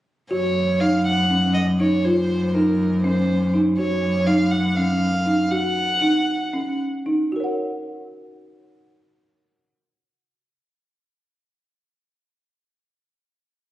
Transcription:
0.31 2.05 F#2 medium
0.31 0.59 F#4 medium
0.31 0.82 C#5 medium
0.80 1.09 D#4 medium
0.80 1.04 F5 medium
1.05 1.52 F#5 medium
1.31 1.58 C#4 medium
1.54 1.66 D#5 medium
1.80 1.94 D#4 medium
1.80 2.06 C#5 medium
2.05 3.79 F#2 medium
2.05 2.33 F4 medium
2.05 2.48 C5 medium
2.48 2.56 C5 medium
2.54 2.83 D#4 medium
2.54 3.02 A#4 medium
3.03 3.32 C#4 medium
3.03 3.56 C5 medium
3.54 3.68 D#4 medium
3.78 5.49 F#2 medium
3.78 4.06 F#4 medium
3.78 4.28 C#5 medium
4.27 4.55 D#4 medium
4.27 4.53 F5 medium
4.51 4.77 F#5 medium
4.76 5.05 C#4 medium
4.76 5.53 F5 medium
5.26 5.41 D#4 medium
5.51 5.80 F#4 medium
5.51 6.79 F#5 medium
6.02 6.31 D#4 medium
6.53 6.83 C#4 medium
7.06 7.21 D#4 medium
7.32 11.91 F#4 medium
7.32 11.95 A#4 soft
7.40 11.99 C#5 soft
7.40 12.03 F#5 soft

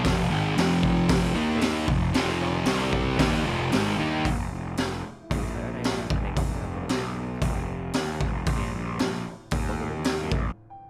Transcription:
0.03 0.29 F1 loud
0.03 0.29 F2 medium
0.03 0.30 C3 loud
0.03 0.30 F3 loud
0.03 kick loud
0.03 snare loud
0.03 open hi-hat medium
0.30 0.55 G#1 loud
0.30 0.56 G#2 medium
0.30 0.56 D#3 loud
0.30 0.57 G#3 loud
0.56 1.31 F1 medium
0.56 1.35 F2 medium
0.56 1.34 C3 medium
0.56 1.35 F3 loud
0.56 snare loud
0.56 open hi-hat medium
0.83 kick medium
1.09 kick loud
1.09 snare loud
1.09 open hi-hat medium
1.34 1.84 D#2 loud
1.34 1.87 D#3 medium
1.34 1.87 A#3 medium
1.34 1.87 D#4 loud
1.61 snare loud
1.61 open hi-hat medium
1.88 2.12 F1 medium
1.88 2.09 F2 medium
1.88 2.09 C3 medium
1.88 kick loud
2.13 2.63 F1 loud
2.13 2.66 F2 medium
2.13 2.64 C3 medium
2.13 2.66 F3 loud
2.13 snare loud
2.13 open hi-hat medium
2.65 3.15 C2 medium
2.65 3.18 C3 medium
2.65 3.19 G3 medium
2.65 3.19 C4 loud
2.65 snare loud
2.65 open hi-hat medium
2.93 kick medium
3.19 3.44 D#2 loud
3.19 3.45 D#3 medium
3.19 3.45 A#3 loud
3.19 3.45 D#4 loud
3.19 kick loud
3.19 snare loud
3.19 open hi-hat medium
3.44 3.71 F1 medium
3.44 3.70 F2 medium
3.44 3.71 C3 loud
3.44 3.71 F3 loud
3.71 3.98 G#1 loud
3.71 3.97 G#2 medium
3.71 3.96 D#3 medium
3.71 3.97 G#3 loud
3.71 snare loud
3.71 open hi-hat medium
3.97 4.24 D#2 medium
3.97 4.23 D#3 medium
3.97 4.24 A#3 medium
3.97 4.24 D#4 loud
4.25 4.50 F1 medium
4.25 kick loud
4.25 open hi-hat medium
4.53 4.76 F1 medium
4.77 5.02 F1 medium
4.77 snare loud
4.77 open hi-hat medium
5.31 6.06 A#1 medium
5.31 kick loud
5.31 open hi-hat medium
5.84 snare loud
5.84 open hi-hat medium
6.10 6.85 F1 medium
6.10 kick loud
6.37 kick loud
6.37 open hi-hat medium
6.88 7.38 B1 loud
6.88 snare loud
6.88 open hi-hat medium
7.42 7.91 F1 medium
7.42 kick loud
7.42 open hi-hat medium
7.93 8.19 D#2 medium
7.93 snare loud
7.93 open hi-hat medium
8.21 8.45 F1 medium
8.21 kick loud
8.46 8.71 A#1 medium
8.46 kick loud
8.46 open hi-hat medium
8.74 8.99 A#1 medium
8.99 9.25 A#1 medium
8.99 snare loud
8.99 open hi-hat medium
9.51 10.28 D#2 medium
9.51 kick loud
9.51 open hi-hat medium
10.04 snare loud
10.04 open hi-hat medium
10.32 10.53 A#1 medium
10.32 kick loud

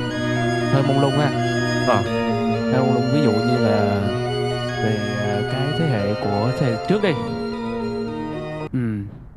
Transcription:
0.00 0.12 D#4 medium
0.00 0.11 B4 medium
0.00 0.12 F#6 loud
0.10 0.97 B2 medium
0.10 0.39 D#4 medium
0.10 0.37 D#5 medium
0.10 0.78 G#6 loud
0.36 0.63 F4 medium
0.36 0.61 F5 medium
0.60 0.87 D#4 medium
0.60 0.86 D#5 medium
0.76 1.40 F#6 loud
0.85 1.09 F4 medium
0.85 1.07 F5 medium
1.08 1.95 B2 medium
1.08 1.36 D#4 medium
1.08 1.33 D#5 medium
1.32 1.60 F4 medium
1.32 1.58 F5 medium
1.40 2.07 G#6 loud
1.57 1.84 D#4 medium
1.57 1.82 D#5 medium
1.81 2.06 F4 medium
1.81 2.04 F5 medium
2.05 2.92 A#2 medium
2.05 2.32 A#4 medium
2.05 2.30 D5 medium
2.05 2.56 D#6 medium
2.29 2.57 G#4 medium
2.29 2.55 F5 medium
2.54 2.81 A#4 medium
2.54 2.80 D5 medium
2.54 4.02 F6 loud
2.78 3.04 G#4 medium
2.78 3.02 F5 medium
3.03 3.91 A#2 medium
3.03 3.31 A#4 medium
3.03 3.31 D5 medium
3.29 3.55 G#4 medium
3.29 3.56 F5 medium
3.54 3.80 A#4 medium
3.54 3.80 D5 medium
3.78 4.03 G#4 medium
3.78 4.01 F5 medium
4.02 4.88 B2 medium
4.02 4.30 F#4 medium
4.02 4.27 D#5 medium
4.02 4.70 F#6 loud
4.26 4.54 G#4 medium
4.26 4.51 F#5 medium
4.50 4.78 F#4 medium
4.50 4.76 D#5 medium
4.68 5.35 G#6 loud
4.75 5.00 G#4 medium
4.75 4.98 F#5 soft
4.99 5.85 B2 medium
4.99 5.25 F#4 medium
4.99 5.25 D#5 medium
5.23 5.50 G#4 medium
5.23 5.49 F#5 medium
5.33 6.01 F#6 medium
5.48 5.74 F#4 medium
5.48 5.74 D#5 medium
5.73 5.97 G#4 soft
5.73 5.96 F#5 medium
5.97 6.88 C3 medium
5.97 6.24 C5 medium
5.97 6.24 D#5 medium
5.97 7.02 F6 medium
6.22 6.50 A4 soft
6.22 6.48 F5 soft
6.46 6.76 C5 soft
6.46 6.74 D#5 soft
6.73 7.00 A4 soft
6.73 6.98 F5 soft
6.99 7.94 A#2 medium
6.99 7.28 A#4 soft
6.99 7.27 B4 soft
6.99 7.29 D6 medium
7.25 7.55 G#4 soft
7.25 7.54 A#4 soft
7.25 7.55 F6 medium
7.52 7.81 A#4 soft
7.52 7.80 B4 soft
7.52 7.80 D#6 medium
7.79 8.05 G#4 soft
7.79 8.05 A#4 soft
7.79 8.09 F6 medium
8.06 8.67 D#3 medium
8.06 8.35 D#4 soft
8.06 8.35 A#4 soft
8.06 8.67 D#6 medium
8.33 8.62 F#4 soft
8.33 8.62 D#5 soft
8.60 8.67 D#4 soft
8.60 8.67 A#4 soft

